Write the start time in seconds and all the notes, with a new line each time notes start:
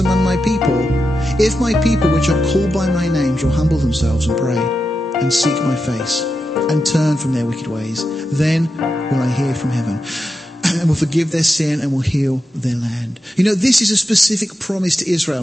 Already playing: C2
0.05 A#3 A#4
0.61 D#3 A#3 D4 F4 F5
0.90 C2
1.74 C2 D#4 D#5
2.02 D2 D4 D5
2.30 F3 A#3 C4 D4 C5
2.87 C4 C5
3.44 D2
4.01 D#2
4.29 F3 A#3 C4
4.57 A#3 A#4
5.14 F4 F5
5.43 D4 D5
6.00 C4 C5
6.55 G3 A#3 D4 A#4
7.97 G3 A#3 D4
8.79 A#1 D4 A#4
8.83 F5